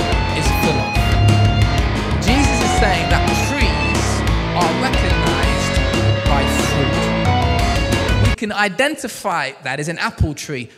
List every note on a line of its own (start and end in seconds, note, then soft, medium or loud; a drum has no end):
0.00 0.11 F1 medium
0.00 0.13 F2 loud
0.00 0.14 C3 loud
0.00 0.13 F3 loud
0.00 0.13 F5 medium
0.12 0.43 F#1 medium
0.12 0.45 F#2 loud
0.12 0.46 C#3 loud
0.12 0.46 F#3 loud
0.12 0.47 A5 loud
0.12 kick medium
0.29 china medium
0.46 0.61 F1 medium
0.46 0.62 F2 medium
0.46 0.62 C3 loud
0.46 0.62 F3 medium
0.46 0.79 G#5 loud
0.46 kick loud
0.63 0.78 C#1 medium
0.63 0.76 C#2 medium
0.63 0.76 G#2 medium
0.63 snare loud
0.63 china medium
0.80 0.96 G#5 loud
0.95 1.11 C#1 loud
0.95 1.12 C#2 medium
0.95 1.11 G#2 loud
0.95 1.12 C#3 loud
0.95 1.13 F5 medium
0.95 kick loud
0.95 china medium
1.12 1.28 C#1 medium
1.12 1.26 C#2 medium
1.12 1.26 G#2 medium
1.12 1.76 F5 medium
1.12 kick medium
1.28 1.44 C#1 medium
1.28 1.42 C#2 medium
1.28 1.42 G#2 medium
1.28 snare loud
1.28 china medium
1.45 1.61 C#1 medium
1.45 1.59 C#2 medium
1.45 1.59 G#2 medium
1.45 kick medium
1.61 1.78 D1 loud
1.61 1.78 D2 medium
1.61 1.78 A2 loud
1.61 1.78 D3 loud
1.61 kick loud
1.61 china medium
1.78 1.94 C#1 medium
1.78 1.95 C#2 medium
1.78 1.94 G#2 medium
1.78 1.95 C#3 loud
1.78 kick loud
1.94 2.10 G#1 loud
1.94 2.11 G#2 medium
1.94 2.11 D#3 loud
1.94 2.12 G#3 loud
1.94 snare medium
2.10 2.26 C#1 medium
2.10 2.25 C#2 medium
2.10 2.25 G#2 medium
2.10 floor tom medium
2.27 2.43 C#1 loud
2.27 2.43 C#2 loud
2.27 2.44 G#2 loud
2.27 2.44 C#3 loud
2.27 2.62 G#5 loud
2.27 kick loud
2.27 china medium
2.27 crash loud
2.44 2.60 A1 medium
2.44 2.59 A2 medium
2.44 2.60 E3 loud
2.44 2.61 A3 loud
2.44 kick loud
2.60 2.77 F1 medium
2.60 2.77 F2 medium
2.60 2.77 C3 loud
2.60 2.77 F3 loud
2.60 2.93 F#5 medium
2.60 snare loud
2.60 china medium
2.77 3.09 F#1 medium
2.77 3.10 F#2 medium
2.77 3.10 C#3 loud
2.77 3.11 F#3 loud
2.77 kick loud
2.93 3.25 F5 medium
2.93 china medium
3.10 3.26 F1 medium
3.10 3.27 F2 medium
3.10 3.27 C3 medium
3.10 3.27 F3 medium
3.10 kick loud
3.26 3.43 C#1 medium
3.26 3.41 C#2 medium
3.26 3.41 G#2 medium
3.26 3.44 G#5 loud
3.26 snare loud
3.26 china medium
3.43 3.90 A5 loud
3.61 3.92 D1 medium
3.61 3.93 D2 loud
3.61 3.93 A2 medium
3.61 3.94 D3 loud
3.61 kick loud
3.61 china medium
3.94 4.25 C#1 loud
3.94 4.26 C#2 loud
3.94 4.26 G#2 loud
3.94 4.27 C#3 loud
3.94 snare loud
3.94 china medium
4.26 4.58 A1 medium
4.26 4.59 A2 medium
4.26 4.60 E3 medium
4.26 4.60 A3 loud
4.26 kick loud
4.26 china medium
4.60 4.92 B1 loud
4.60 4.93 B2 medium
4.60 4.93 F#3 loud
4.60 4.94 B3 loud
4.60 snare loud
4.60 china medium
4.93 5.09 C#1 loud
4.93 5.10 C#2 medium
4.93 5.10 G#2 loud
4.93 5.10 C#3 loud
4.93 5.12 C#5 loud
4.93 kick loud
4.93 china medium
5.10 5.26 A1 loud
5.10 5.26 A2 medium
5.10 5.27 E3 medium
5.10 5.27 A3 loud
5.10 5.43 B4 loud
5.10 kick loud
5.26 5.42 F1 loud
5.26 5.43 F2 loud
5.26 5.43 C3 loud
5.26 5.44 F3 loud
5.26 snare loud
5.26 china medium
5.43 5.74 F#1 loud
5.43 5.76 F#2 loud
5.43 5.76 C#3 loud
5.43 5.76 F#3 loud
5.43 5.61 C#5 loud
5.43 kick loud
5.43 crash loud
5.60 7.23 C#5 loud
5.60 china medium
5.76 5.92 F1 loud
5.76 5.93 F2 medium
5.76 5.93 C3 medium
5.76 5.93 F3 loud
5.76 kick loud
5.93 6.08 C#1 medium
5.93 6.07 C#2 medium
5.93 6.07 G#2 medium
5.93 snare loud
5.93 china medium
6.26 6.57 D1 medium
6.26 6.59 D2 medium
6.26 6.59 A2 medium
6.26 6.59 D3 loud
6.26 kick loud
6.26 china medium
6.59 6.91 C#1 loud
6.59 6.92 C#2 loud
6.59 6.92 G#2 loud
6.59 6.92 C#3 loud
6.59 snare loud
6.59 china medium
6.93 7.24 A1 loud
6.93 7.25 A2 medium
6.93 7.25 E3 loud
6.93 7.26 A3 loud
6.93 snare medium
7.25 7.57 B1 loud
7.25 7.58 B2 medium
7.25 7.58 F#3 medium
7.25 7.58 B3 loud
7.25 7.41 F#5 loud
7.25 mid tom medium
7.41 7.72 F5 loud
7.41 floor tom loud
7.58 7.74 C#1 loud
7.58 7.73 C#2 loud
7.58 7.74 G#2 loud
7.58 7.75 C#3 loud
7.58 kick loud
7.58 crash loud
7.75 7.91 C#1 medium
7.75 7.88 C#2 medium
7.75 7.88 G#2 medium
7.75 8.08 C#5 medium
7.75 kick medium
7.75 ride medium
7.91 8.08 F1 loud
7.91 8.07 F2 medium
7.91 8.08 C3 loud
7.91 8.08 F3 loud
7.91 snare loud
7.91 ride loud
8.08 8.24 C#1 medium
8.08 8.22 C#2 medium
8.08 8.22 G#2 medium
8.08 8.24 B4 medium
8.08 kick medium
8.08 ride medium
8.24 8.35 C#1 medium
8.24 8.35 C#2 medium
8.24 8.35 G#2 loud
8.24 8.35 C#3 loud
8.24 8.35 C#5 medium
8.24 kick loud
8.24 ride loud